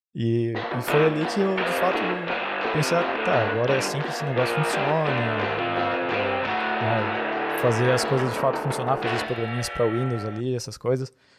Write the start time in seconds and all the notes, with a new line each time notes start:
0.55 snare
0.71 mid tom
0.87 D2 A2 D3, kick, snare, crash
1.05 D2 A2
1.22 snare, clap, crash
1.40 D2 A2
1.57 F2 C3 F3, kick, snare, crash
1.92 D2 A2 D3, snare, clap, crash
2.11 muted overdriven electric guitar stroke
2.27 G2 D3 G3, kick, snare, crash
2.62 A2 E3 A3, snare, clap, crash
2.79 F2 C3 F3, kick
2.98 snare, crash
3.15 D2 A2 D3, kick
3.33 snare, clap, crash
3.50 muted overdriven electric guitar stroke
3.68 G2 D3 G3, kick, snare, crash
3.85 G2 D3
4.01 snare, clap, crash
4.20 G2 D3
4.36 A#2 F3 A#3, kick, snare, crash
4.71 G2 D3 G3, snare, clap, crash
4.90 muted overdriven electric guitar stroke
5.06 D3 A3 D4, kick, snare, crash
5.40 C3 G3 C4, snare, clap, crash
5.57 F3 C4 F4, kick
5.76 snare, crash
5.93 clap
6.10 C3 G3 C4, snare, clap, crash
6.45 D2 A2 D3 A3, kick, clap, crash
6.49 F#4
6.63 kick, crash
6.80 crash
6.98 kick, crash
7.15 crash
7.32 kick, crash
7.49 crash
7.67 kick, crash
7.84 crash
8.03 snare
8.19 high tom
8.36 high tom
8.53 mid tom
8.70 mid tom
8.88 floor tom
9.02 D2 A2 D3 A3, kick, snare, crash
9.06 F#4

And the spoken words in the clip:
E, e foi ali que eu, de fato, pensei, ah, tá, agora é assim que esse negócio funciona, é, é né, fazer as coisas de fato funcionar, fazer os programinhas para Windows ali, essas coisas.